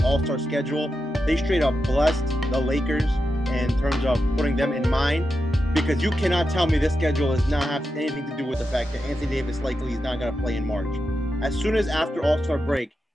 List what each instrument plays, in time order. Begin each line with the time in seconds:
Already playing: ambient pad D#3 A#3 C4 G4, harp A#3 D5 D#5 G5, synth texture D#4 D5 G5
0.00 808-style bass D#2, harp G4, kick, closed hi-hat, open hi-hat
0.11 closed hi-hat
0.23 harp D#4
0.46 harp D4
0.70 harp G5
0.92 harp D#5
1.15 808-style bass A#1, ambient pad D3 A#3 C4, synth texture D4 C5, felt piano D5, harp G5, kick, closed hi-hat
1.61 harp C5, closed hi-hat
1.84 808-style bass A#1, harp G4, kick, closed hi-hat
2.07 harp D4, clap, closed hi-hat
2.30 harp C4, closed hi-hat
2.43 cross-stick
2.54 harp G5, closed hi-hat
2.77 harp D5
3.00 808-style bass A#1, synth texture D5, harp G5, kick, closed hi-hat
3.46 harp C5, closed hi-hat
3.69 808-style bass A#1, harp G4, kick, closed hi-hat
3.92 harp D4, clap, closed hi-hat
4.15 808-style bass A#1, harp C4, kick, closed hi-hat
4.38 harp G5, closed hi-hat
4.61 felt piano C5, harp D5
4.84 808-style bass D#2, ambient pad D#3 G4, synth texture D#4 G5, felt piano A#4, harp G5, kick, closed hi-hat
5.30 harp D5, closed hi-hat
5.54 808-style bass D#2, harp G4, kick, closed hi-hat
5.77 harp D#4, clap, closed hi-hat
6.00 harp A#3, closed hi-hat
6.12 cross-stick
6.23 harp G5, closed hi-hat
6.46 harp D#5
6.69 808-style bass D#2, harp G5, kick, closed hi-hat
7.15 harp D5, closed hi-hat
7.38 808-style bass D#2, harp G4, kick, closed hi-hat, open hi-hat
7.50 closed hi-hat
7.61 harp D#4, clap, closed hi-hat
7.84 harp D4, closed hi-hat
8.08 harp G5, closed hi-hat
8.31 harp D#5
8.53 808-style bass A#1, ambient pad C3 A#3 D4 G4, synth texture C5 G5 D6, felt piano D5, harp G5, downlifter
8.99 harp C5
9.23 808-style bass A#1, harp G4
9.46 harp D4
9.69 harp C4
9.92 harp G5
10.16 harp D5
10.38 808-style bass A#1, synth texture F5, harp G5
10.85 harp C5
11.08 808-style bass A#1, harp G4
11.31 harp D4
11.54 808-style bass A#1, harp C4
11.77 harp G5
12.00 felt piano C5, harp D5
12.22 808-style bass D#2, ambient pad D#3, felt piano A#4, synth texture A#4 D#5 G5, harp G5
12.69 harp D5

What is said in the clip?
All Star schedule, they straight up blessed the Lakers in terms of putting them in mind, because you cannot tell me this schedule does not have anything to do with the fact that Anthony Davis likely is not gonna play in March. As soon as after All Star break,